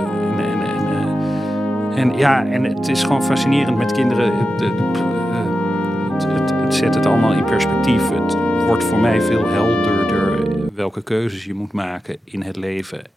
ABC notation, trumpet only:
X:1
M:4/4
L:1/8
Q:1/4=90
K:Bbmix
V:1 name="Trumpet"
A3 E4 z | F3 c B4 | B2 G2 G2 B2 | B3 c d3 z |]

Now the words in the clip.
En, en, en, en ja, en het is gewoon fascinerend met kinderen. De, de, het, het, het zet het allemaal in perspectief. Het wordt voor mij veel helderder welke keuzes je moet maken in het leven,